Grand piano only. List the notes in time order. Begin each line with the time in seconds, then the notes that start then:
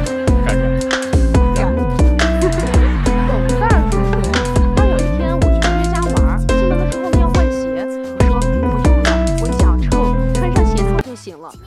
0.06 C4 C5
0.28 B3 B4
0.48 C4 C5
1.34 B3 B4
1.56 C4 C5
1.77 B3 B4
1.99 D4 D5
2.20 E4 E5
2.63 B3 B4
3.06 B3 B4
3.27 C4 C5
3.49 B3 B4
3.71 A3 A4
3.92 G3 G4
4.35 B3 B4
4.77 C4 C5
4.98 D4 D5
5.20 C4 C5
5.42 E4 E5
5.64 F4 F5
6.06 C4 C5
6.49 C4 C5
6.71 D4 D5
6.92 C4 C5
7.14 B3 B4
7.34 C4 C5
8.20 B3 B4
8.41 C4 C5
8.63 B3 B4
8.85 D4 D5
9.06 E4 E5
9.49 B3 B4
9.92 B3 B4
10.13 C4 C5
10.35 B3 B4
10.56 A3 A4
10.78 G3 G4